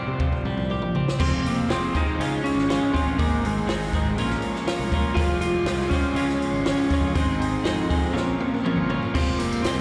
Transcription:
Already playing: clean electric guitar C3 G3 C4 G4, overdriven electric guitar F3 G3 C4 F4
0.08 picked electric bass C3
0.20 clean electric guitar F3, kick, floor tom
0.32 floor tom
0.44 picked electric bass C2, clean electric guitar G3, floor tom
0.57 floor tom
0.70 clean electric guitar G4, high tom
0.82 picked electric bass A#1, mid tom
0.95 clean electric guitar C4, mid tom
1.08 snare
1.19 picked electric bass F1, clean electric guitar F2 C3 F3 G#3 C4 G4, string machine G#3 F5 G5 C6, lead electric guitar C4, overdriven electric guitar F4, kick, crash
1.46 lead electric guitar A#3, open hi-hat
1.68 picked electric bass F1, clean electric guitar F2 C3 F3 G#3 C4 G4, lead electric guitar C4, overdriven electric guitar F4 G#4, snare, open hi-hat
1.93 clean electric guitar F2 C3 F3 G#3 C4 G4, lead electric guitar D#4, overdriven electric guitar F4 G#4, kick, open hi-hat
2.19 picked electric bass C#2, clean electric guitar C#3 F3 G#3 C#4 F4, overdriven electric guitar G#4, string machine C#5 C#6, open hi-hat
2.44 lead electric guitar C#4, open hi-hat
2.55 picked electric bass G#1, snare
2.68 clean electric guitar C#3 F3 G#3 C#4 F4, overdriven electric guitar G#4, snare, open hi-hat
2.92 clean electric guitar C#3 F3 G#3 C#4 F4, lead electric guitar C4, overdriven electric guitar G#4, kick, open hi-hat
3.06 picked electric bass A1
3.17 picked electric bass G#1, clean electric guitar G#2 D#3 G#3 C4 D#4 G#4, lead electric guitar A#3, string machine C5 D#5 C6, kick, open hi-hat
3.45 lead electric guitar G#3, open hi-hat
3.67 picked electric bass G#1, clean electric guitar G#2 D#3 G#3 C4 D#4 G#4, snare, open hi-hat
3.81 snare
3.92 clean electric guitar G#2 D#3 G#3 C4 D#4 G#4, kick, open hi-hat
4.16 picked electric bass A#1, clean electric guitar A#2 F3 A#3 C#4 F4 A#4, string machine A#4 C#5 F5 C#6, open hi-hat
4.30 snare
4.42 open hi-hat
4.56 snare
4.66 clean electric guitar A#2 F3 A#3 C#4 F4 A#4, snare, open hi-hat
4.79 picked electric bass C2
4.91 clean electric guitar A#2 F3 A#3 C#4 F4 A#4, kick, open hi-hat
5.13 picked electric bass F1, overdriven electric guitar F2 C3, clean electric guitar F3 G#3, lead electric guitar F4, string machine G5 G#5 C6, kick, open hi-hat
5.17 clean electric guitar G3 F4 C5, overdriven electric guitar C4
5.41 lead electric guitar F4, open hi-hat
5.65 picked electric bass C2, overdriven electric guitar F2 C3 C4, clean electric guitar F3 G3 G#3 F4 C5, snare, open hi-hat
5.80 snare
5.90 overdriven electric guitar F2 C3 C4, clean electric guitar F3 G3 G#3 F4 C5, lead electric guitar C#4, kick, open hi-hat
6.14 picked electric bass C#2, clean electric guitar C#3 F3 G#3 C#4 F4 C#5, string machine C#5 C#6, open hi-hat
6.29 snare
6.42 open hi-hat
6.52 picked electric bass G#1
6.64 clean electric guitar C#3 F3 G#3 C#4 F4 C#5, snare, open hi-hat
6.91 clean electric guitar C#3 F3 G#3 C#4 F4 C#5, kick, open hi-hat
7.01 picked electric bass F2
7.15 picked electric bass G#1, overdriven electric guitar G#2 D#3 C4, clean electric guitar G#3 D#4 G#4 C5, lead electric guitar C4, string machine C5 D#5 C6, kick, open hi-hat
7.40 lead electric guitar C4, open hi-hat
7.64 picked electric bass F2, overdriven electric guitar G#2 D#3 C4, clean electric guitar G#3 D#4 G#4 C5, snare, open hi-hat
7.88 overdriven electric guitar G#2 D#3 C4, clean electric guitar G#3 D#4 G#4 C5, kick, open hi-hat
8.12 picked electric bass A#1, clean electric guitar A#2 F3 A#3 C#4 F4 C#5
8.16 string machine A#4 F5 C#6, snare
8.40 high tom
8.54 high tom
8.63 clean electric guitar A#2 F3 A#3 C#4 F4 C#5, mid tom
8.76 picked electric bass G1
8.89 clean electric guitar A#2 F3 A#3 C#4 F4 C#5, floor tom
9.02 floor tom
9.14 picked electric bass F1, overdriven electric guitar F2 C3 C4, clean electric guitar F3 G3 G#3 F4 C5, lead electric guitar C4, string machine G5 G#5, kick, tambourine, crash
9.18 string machine C6
9.28 tambourine
9.39 lead electric guitar A#3, open hi-hat
9.53 tambourine
9.62 picked electric bass C2, overdriven electric guitar F2 C3, clean electric guitar F3 G3 G#3 F4, lead electric guitar C4, snare, open hi-hat, tambourine
9.66 overdriven electric guitar C4, clean electric guitar C5

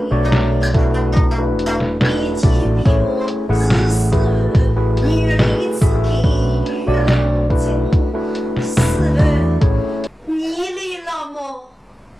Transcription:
0.11 fretless electric bass B1, tine electric piano A3 D4 F#4 C#5 D5
0.32 snare, closed hi-hat
0.74 tine electric piano A3 D4 E4 F#4 B4, kick, closed hi-hat
1.17 kick, closed hi-hat
1.38 tine electric piano A3 D4 E4 F#4 B4
1.59 fretless electric bass E1, closed hi-hat
1.80 snare
2.00 tine electric piano A3 D4 E4 F#4 B4, snare, closed hi-hat
2.43 fretless electric bass B1, tine electric piano A3 D4 E4 F#4 D5, kick, closed hi-hat
2.65 fretless electric bass A1
2.85 fretless electric bass A1, tine electric piano A3 C#4 E4 G#4 C#5, kick, closed hi-hat
3.28 closed hi-hat
3.49 fretless electric bass A1, tine electric piano A3 C#4 E4 G#4 F#5
3.70 snare, closed hi-hat
4.11 tine electric piano A3 E4 F#4 G#4 B4, kick, closed hi-hat
4.55 fretless electric bass A1, kick, closed hi-hat
4.75 tine electric piano A3 E4 F#4 G#4 B4
4.97 closed hi-hat
5.38 tine electric piano A3 E4 F#4 G#4 B4, snare, closed hi-hat
5.81 fretless electric bass A1, tine electric piano A3 E4 F#4 G#4 E5, kick, closed hi-hat
6.23 tine electric piano A3 C#4 D4 F#4 B4, kick, closed hi-hat
6.45 fretless electric bass B1
6.66 closed hi-hat
6.87 fretless electric bass B1, tine electric piano A3 D4 F#4 C#5 D5
7.08 snare, closed hi-hat
7.50 tine electric piano A3 D4 E4 F#4 B4, kick, closed hi-hat
7.93 kick, closed hi-hat
8.13 tine electric piano A3 D4 E4 F#4 B4
8.35 closed hi-hat
8.56 muted fretless electric bass stroke, snare
8.76 fretless electric bass E1, tine electric piano A3 D4 E4 F#4 B4, snare, closed hi-hat
8.99 fretless electric bass D2
9.19 tine electric piano A3 D4 E4 F#4 D5, kick, closed hi-hat
9.41 fretless electric bass E2
9.61 fretless electric bass A1, tine electric piano A3 C#4 E4 G#4 C#5, kick, closed hi-hat
10.04 closed hi-hat

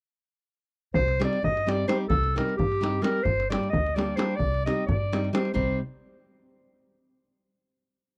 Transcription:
0.94 upright bass C2, clarinet C5, davul low
1.08 davul high
1.20 nylon-string guitar G3 C4 D#4 G4, davul high
1.24 clarinet D5
1.33 davul high
1.43 upright bass G2, clarinet D#5, davul low
1.57 davul high
1.66 nylon-string guitar G3 C4 D#4 G4, clarinet D5, davul high
1.88 nylon-string guitar G3 C4 D#4 G4, clarinet C5, davul high
2.09 upright bass C2, clarinet A4, davul low
2.24 davul high
2.36 nylon-string guitar G3 C4 D#4 G4, clarinet A#4, davul high
2.49 davul high
2.57 upright bass G2, clarinet G4, davul low
2.72 davul high
2.81 nylon-string guitar G3 C4 D#4 G4, davul high
3.02 nylon-string guitar G3 C4 D#4 G4, clarinet A#4, davul high
3.23 upright bass G1, clarinet C5, davul low
3.40 davul high
3.50 nylon-string guitar G3 A#3 D4 G4, clarinet D5, davul high
3.63 davul high
3.70 upright bass D2, clarinet D#5, davul low
3.86 davul high
3.95 nylon-string guitar G3 A#3 D4 G4, clarinet D5, davul high
4.16 nylon-string guitar G3 A#3 D4 G4, clarinet C5, davul high
4.36 clarinet D5, davul low
4.40 upright bass C2
4.54 davul high
4.66 nylon-string guitar G3 C4 D#4 G4, clarinet D#5, davul high
4.86 upright bass G2, clarinet D5, davul low
5.12 nylon-string guitar G3 C4 D#4 G4, davul high
5.24 davul high
5.33 nylon-string guitar G3 C4 D#4 G4, clarinet C5, davul high
5.45 davul high
5.54 upright bass C2, nylon-string guitar G3 C4 D#4 G4, clarinet C5, davul low

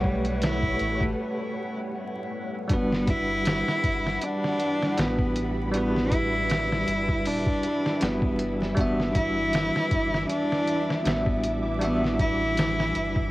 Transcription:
Already playing: sub bass B1, cello G3, string machine G3 A3 B4 C#5 F#5, tine electric piano A3 G4 B4 C#5 F#5, synth drone F#4 F#5
0.04 kick
0.25 closed hi-hat
0.42 cello E4, snare, closed hi-hat
0.63 kick
0.79 sub bass A1, closed hi-hat
1.01 cello A3, kick
2.68 sub bass G1, synth drone E3 E4, tine electric piano G3 D4 F#4, string machine G3 F#5 B5, cello B3, kick, closed hi-hat
2.74 tine electric piano B4
2.92 snare
3.07 cello E4, kick, closed hi-hat
3.45 snare, closed hi-hat
3.68 snare
3.84 sub bass G1, kick, closed hi-hat
4.07 snare
4.22 cello D4, closed hi-hat
4.44 snare
4.60 closed hi-hat
4.82 snare
4.97 sub bass A1, tine electric piano G3 D4 F#4 B4, cello B3, snare, closed hi-hat
5.19 kick
5.36 closed hi-hat
5.72 tine electric piano G3 D4 F#4, string machine E5, closed hi-hat
5.76 cello B3, tine electric piano B4
5.96 snare
6.12 cello E4, kick, closed hi-hat
6.50 snare, closed hi-hat
6.72 snare
6.88 sub bass G1, closed hi-hat
7.08 kick
7.25 sub bass D1, cello D4, open hi-hat
7.46 kick
7.63 closed hi-hat
7.86 snare
8.00 sub bass G1, tine electric piano G3 D4 F#4 B4, cello B3, snare, closed hi-hat
8.22 kick
8.39 closed hi-hat
8.62 snare
8.75 sub bass G1, string machine E3 D6, tine electric piano G3 D4 F#4, cello B3, kick, closed hi-hat
8.81 tine electric piano E5
9.00 snare
9.15 cello E4, kick, closed hi-hat
9.53 snare, closed hi-hat
9.76 snare
9.91 sub bass G1, kick, closed hi-hat
10.14 snare
10.29 cello D4, closed hi-hat
10.52 snare
10.67 closed hi-hat
10.90 snare
11.04 sub bass A1, tine electric piano G3 D4 F#4 E5, cello B3, snare, closed hi-hat
11.26 kick
11.44 closed hi-hat
11.79 tine electric piano G3 D4 F#4, cello B3, closed hi-hat
11.85 tine electric piano E5
12.04 snare
12.19 cello E4, kick, closed hi-hat
12.57 snare, closed hi-hat
12.80 snare
12.95 sub bass G1, closed hi-hat
13.16 kick

